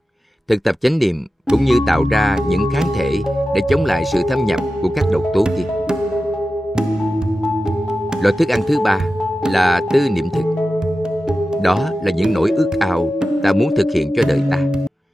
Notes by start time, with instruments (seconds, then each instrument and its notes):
1.47 kettle gongs C#4 G#5, bronze metallophone C#4, kendang low
1.52 kettle gongs C#2
1.70 kettle gongs C#6
1.93 kendang slap, kendang low
2.14 kettle gongs C#6
2.36 kettle gongs D4 G#5, bronze metallophone G#4, kendang high
2.58 kettle gongs C#6
2.81 kettle gongs G#5, kendang high
3.24 bronze metallophone C#5, kettle gongs G#5, kendang slap
3.46 kettle gongs A5
3.69 kendang low
3.89 kettle gongs A5, kendang slap
4.12 kettle gongs D4 G#5, bronze metallophone G#4, kendang slap, kendang low
4.34 kettle gongs A5, kendang slap
4.58 kettle gongs G#5, kendang high
5.00 bronze metallophone A4, kettle gongs A4 G#5, kendang low
5.25 kettle gongs E5
5.46 kendang slap, kendang high, kendang low
5.69 kettle gongs E5
5.87 kettle gongs D4 G#5, bronze metallophone G#4, kendang high
6.12 kettle gongs E5
6.34 kettle gongs G#5
6.75 kettle gongs A2 G#5, bronze metallophone E4, kendang slap, kendang high
7.00 kettle gongs A5
7.22 kendang low
7.43 kettle gongs A5, kendang slap
7.64 kettle gongs D4 G#5, bronze metallophone G#4, kendang slap, kendang low
7.88 kettle gongs A5, kendang slap
8.09 kettle gongs G#5, kendang high
8.52 kettle gongs A4 G#5, bronze metallophone A4, kendang low
8.75 kettle gongs A5
9.00 kendang slap, kendang low
9.20 kettle gongs A5
9.43 kettle gongs D4 G#5, bronze metallophone G#4, kendang high
9.64 kettle gongs A5
9.88 kettle gongs G#5, kendang high
10.33 kettle gongs E3 G#5, bronze metallophone A4, kendang slap
10.57 kettle gongs E5
10.82 kendang low
11.05 kettle gongs E5, kendang slap
11.27 kettle gongs D4 G#5, bronze metallophone G#4, kendang slap, kendang low
11.53 kettle gongs E5, kendang slap
11.75 kettle gongs G#5, kendang high
12.22 kettle gongs E4 D5, bronze metallophone E4, kendang low
12.48 kettle gongs C#5, kendang slap
12.72 kendang slap, kendang low
12.97 kettle gongs C#5, kendang slap
13.21 kettle gongs D4 D5, bronze metallophone D4, kendang high
13.47 kettle gongs C#5
13.72 kettle gongs D5
14.21 kettle gongs C#3 E5, bronze metallophone C#4, kendang slap, kendang high
14.48 kettle gongs C#5
14.74 kendang slap, kendang low